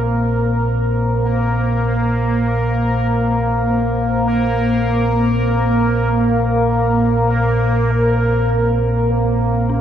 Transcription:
Already playing: synth drone A#1 A#2, ambient pad A#3 A#4 C5, synth texture A#3 A#4
9.69 synth bell C#4

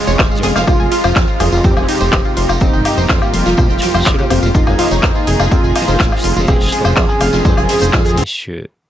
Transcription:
Already playing: synth drone F2, string section C#3 F3 G#3 C4 F4, supersaw synth G#3
0.07 analog synth bass F1, synth pluck C#5 C#6, closed hi-hat, tambourine
0.19 analog synth bass F1, synth pluck C5 C6, kick, snare, clap, tambourine, low woodblock, shaker
0.31 synth pluck F5 F6, tambourine
0.43 analog synth bass F1, synth pluck G#4 G#5, snare, open hi-hat, ride, shaker
0.56 analog synth bass F1, synth pluck F5 F6, snare, tambourine, low woodblock, shaker
0.67 analog synth bass F1, synth drone F2, string section C3 D#4, supersaw synth F4, synth pluck F4 F5, kick, tambourine, low woodblock, shaker
0.80 analog synth bass F1, synth pluck G#5 G#6, tambourine
0.92 synth pluck F4 F5, open hi-hat, ride, shaker
1.04 analog synth bass F1, synth pluck C5 C6, closed hi-hat, tambourine, low woodblock
1.16 analog synth bass F2, synth pluck C4 C5, kick, snare, clap, tambourine, shaker
1.27 synth pluck F4 F5, tambourine
1.40 analog synth bass F1, synth pluck G#4 G#5, open hi-hat, ride, low woodblock, shaker
1.52 analog synth bass F1, synth pluck F4 F5, tambourine
1.64 analog synth bass F2, synth pluck C4 C5, supersaw synth G4, kick, tambourine, shaker
1.77 analog synth bass F1, synth pluck G#5 G#6, tambourine, low woodblock
1.88 synth pluck D#4 D#5, open hi-hat, ride, shaker
2.01 analog synth bass F1, synth pluck C5 C6, tambourine
2.13 analog synth bass F1, synth pluck C4 C5, kick, snare, clap, tambourine, low woodblock, shaker
2.25 synth pluck F4 F5, tambourine
2.37 analog synth bass F1, synth pluck F4 F5, open hi-hat, ride, shaker
2.49 analog synth bass F1, synth pluck F4 F5, tambourine, low woodblock
2.60 analog synth bass F1, string section G3 A#3 G4, synth pluck C4 C5, supersaw synth D#4, kick, tambourine, shaker
2.73 analog synth bass F1, synth pluck G5 G6, tambourine
2.85 synth pluck G4 G5, open hi-hat, ride, low woodblock, shaker
2.97 analog synth bass F1, synth pluck C5 C6, tambourine
3.09 analog synth bass F2, synth pluck F4 F5, supersaw synth F4, kick, snare, clap, tambourine, shaker
3.22 synth pluck G4 G5, tambourine, low woodblock
3.34 analog synth bass F1, synth pluck F5 F6, open hi-hat, ride, shaker
3.46 analog synth bass F1, synth pluck F4 F5, snare, tambourine
3.57 analog synth bass F2, synth pluck C5 C6, kick, tambourine, low woodblock, shaker
3.70 analog synth bass F1, synth pluck G5 G6, closed hi-hat, tambourine
3.81 synth pluck G4 G5, snare, open hi-hat, ride, shaker
3.94 analog synth bass F1, synth pluck C5 C6, tambourine, low woodblock
4.06 analog synth bass F1, synth pluck F4 F5, kick, snare, clap, tambourine, shaker
4.18 synth pluck G4 G5, tambourine
4.30 analog synth bass F1, synth pluck C4 C5, open hi-hat, ride, low woodblock, shaker
4.43 analog synth bass F1, synth pluck F4 F5, tambourine
4.54 analog synth bass F1, string section A#2 D#3 G#3 D#4 G#4, supersaw synth D#4, synth pluck F4 F5, kick, tambourine, shaker
4.67 analog synth bass F1, synth pluck G#5 G#6, tambourine, low woodblock
4.79 synth pluck F4 F5, open hi-hat, ride, shaker
4.91 analog synth bass F1, synth pluck C#5 C#6, closed hi-hat, tambourine
5.02 analog synth bass F2, synth pluck C4 C5, kick, snare, clap, tambourine, low woodblock, shaker
5.15 synth pluck F4 F5, tambourine
5.27 analog synth bass F1, synth pluck G#4 G#5, open hi-hat, ride, shaker
5.40 analog synth bass F1, synth pluck F4 F5, tambourine, low woodblock
5.51 analog synth bass F2, synth pluck C4 C5, supersaw synth F4, kick, tambourine, shaker
5.64 analog synth bass F1, synth pluck G#5 G#6, tambourine
5.76 synth pluck D#4 D#5, open hi-hat, ride, low woodblock, shaker
5.88 analog synth bass F1, synth pluck C5 C6, tambourine
6.00 analog synth bass F1, synth pluck C4 C5, kick, snare, clap, tambourine, shaker
6.11 synth pluck F4 F5, tambourine, low woodblock
6.23 analog synth bass F1, synth pluck F4 F5, open hi-hat, ride, shaker
6.36 analog synth bass F1, synth pluck F4 F5, tambourine
6.47 analog synth bass F1, string section C#3 F3 C4 F4, synth pluck C4 C5, supersaw synth G#4, kick, tambourine, low woodblock, shaker
6.60 analog synth bass F1, synth pluck G#5 G#6, tambourine
6.72 synth pluck G#4 G#5, open hi-hat, ride, shaker
6.85 analog synth bass F1, synth pluck C5 C6, tambourine, low woodblock
6.96 analog synth bass F2, synth pluck F4 F5, supersaw synth G#4, kick, snare, clap, tambourine, shaker
7.09 synth pluck G#4 G#5, tambourine
7.20 analog synth bass F1, synth pluck F5 F6, open hi-hat, ride, low woodblock, shaker
7.33 analog synth bass F1, synth pluck F4 F5, snare, tambourine
7.45 analog synth bass F2, synth pluck C5 C6, kick, tambourine, shaker
7.57 analog synth bass F1, synth pluck G#5 G#6, closed hi-hat, tambourine, low woodblock
7.69 synth pluck G#4 G#5, snare, open hi-hat, ride, shaker
7.81 analog synth bass F1, synth pluck C5 C6, tambourine
7.93 analog synth bass F2, synth pluck F4 F5, kick, snare, clap, tambourine, low woodblock, shaker
8.06 synth pluck G#4 G#5, tambourine
8.17 analog synth bass C2, synth pluck C4 C5, open hi-hat, ride, shaker

